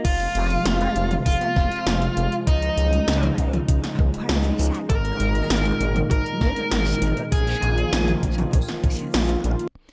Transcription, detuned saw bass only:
\new Staff \with { instrumentName = "Detuned saw bass" } { \clef bass \time 4/4 \key f \minor \tempo 4 = 99 f,,8 f,,8 f,,8 f,,8 f,,8 f,,8 f,,8 f,,8 | des,8 des,8 des,8 des,8 des,8 des,8 des,8 des,8 | aes,,8 aes,,8 aes,,8 aes,,8 aes,,8 aes,,8 aes,,8 aes,,8 | bes,,8 bes,,8 bes,,8 bes,,8 bes,,8 bes,,8 bes,,8 bes,,8 | }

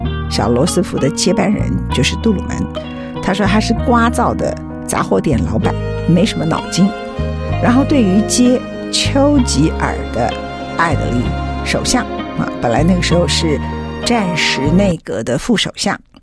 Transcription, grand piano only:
\new Staff \with { instrumentName = "Grand piano" } { \clef bass \time 6/8 \key aes \major \tempo 4. = 64 <bes, bes des'>8 bes8 des'8 bes8 des'8 bes8 | dis8 b8 dis8 b8 dis8 b8 | dis8 b8 dis8 b8 dis8 b8 | aes8 aes8 aes8 aes8 aes8 aes8 |
ees8 aes8 aes8 aes8 aes8 aes8 | des8 aes8 c'8 aes8 c'8 aes8 | aes,8 aes8 c'8 aes8 c'8 aes8 | ees8 bes8 bes'8 bes8 g'8 bes8 | }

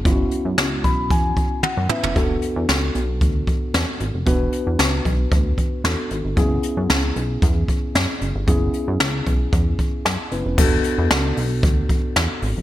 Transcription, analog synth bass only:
\new Staff \with { instrumentName = "Analog synth bass" } { \clef bass \time 4/4 \key e \mixolydian \tempo 4 = 114 fis,,8 r16 fis,16 cis,8 b,,8 e,8 r8. fis,16 r16 f,,16 | e,,8 r16 e,16 cis,8 b,,8 d,8 r8 e,16 r16 gis,,16 f,,16 | e,,8 r16 e,16 cis,8 b,,8 d,8 r8 e,16 r16 gis,,16 g,,16 | fis,,8 r16 fis,16 cis,8 b,,8 e,8 r8 fis,16 r16 fis,,16 g,,16 |
fis,,8 r16 fis,16 cis,8 b,,8 e,8 r8 fis,16 r16 fis,,16 f,,16 | e,,8 r16 e,16 cis,8 b,,8 d,8 r8 e,16 r16 gis,,16 f,,16 | }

